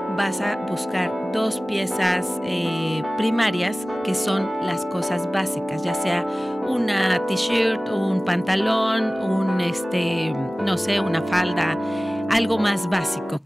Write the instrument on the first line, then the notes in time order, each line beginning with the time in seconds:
tine electric piano
Already playing: F#3 C4 D4 E4 A4
0.42 G3 B3 C4 E4 A4
1.05 G3 B3 C4 E4 A4
1.91 G3 B3 C4 E4 A4
2.65 A3 B3 D4 F#4 A4
3.03 A3 B3 D4 F#4 A4
3.88 A3 B3 C#4 F#4 A4
3.95 D4
4.38 F#3 C4 D4 E4 A4
4.44 G3
5.01 G3 C4 D4 E4 A4
5.87 G3 C4 D4 E4 A4
6.62 A3 B3 D4 F#4 B4
6.99 A3 B3 D4 F#4 B4
7.49 A3 B3 D4 F#4 B4
8.59 A3 C4 E4 G4 B4
8.98 A3 C4 E4 G4 B4
9.47 A3 C4 E4 G4 B4
9.84 A5
10.09 F#5
10.34 E5
10.58 G2 A3 D4 E4 F4 B4
10.97 G2 A3 D4 E4 F4 B4
11.45 G2 A3 D4 E4 F4 B4
12.07 A5
12.32 G4 E5
12.56 G3 C#4 E4 F#4 A#4
12.94 G3 C#4 E4 F#4 A#4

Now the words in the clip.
vas a buscar dos piezas eh, primarias que son las cosas básicas, ya sea una t-shirt, un pantalón, un este, no sé, una falda, algo más básico